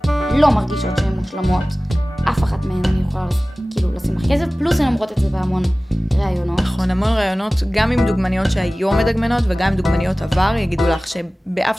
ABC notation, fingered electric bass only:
X:1
M:4/4
L:1/16
Q:"Swing 16ths" 1/4=64
K:Edor
V:1 name="Fingered electric bass" clef=bass
z E,,, B,,,2 A,,, z G,,,2 z E,,, G,,,2 F,,,2 z2 | z A,,, E,,2 D,, z C,,2 z A,,, C,,2 B,,,2 z2 | z E,,, B,,,2 A,,, z G,,,2 z E,,, G,,,2 F,,,2 z2 |]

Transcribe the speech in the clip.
לא מרגישות שהן מושלמות. אף אחת מהן אני יכולה כאילו לשים לך כסף, פלוס הן אומרות את זה בהמון ראיונות. נכון, המון רעיונות, גם עם דוגמניות שהיום מדגמנות וגם עם דוגמניות עבר, יגידו לך שבאף